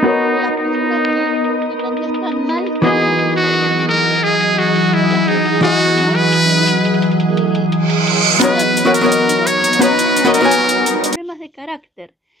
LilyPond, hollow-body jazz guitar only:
\new Staff \with { instrumentName = "Hollow-body jazz guitar" } { \time 4/4 \key b \major \tempo 4 = 172 <b fis' ais' cis'' dis''>1~ | <b fis' ais' cis'' dis''>1 | <e b fis' gis' dis''>1~ | <e b fis' gis' dis''>1 |
<e e' fis' gis' dis''>1~ | <e e' fis' gis' dis''>1 | <b fis' cis'' dis'' ais''>4~ <b fis' cis'' dis'' ais''>16 <b fis' ais' cis'' fis''>8 <b fis' ais' cis'' dis''>2~ <b fis' ais' cis'' dis''>16 | <b fis' cis'' dis'' ais''>4~ <b fis' cis'' dis'' ais''>16 <b fis' ais' cis'' dis''>8 <b fis' ais' cis'' gis''>2~ <b fis' ais' cis'' gis''>16 | }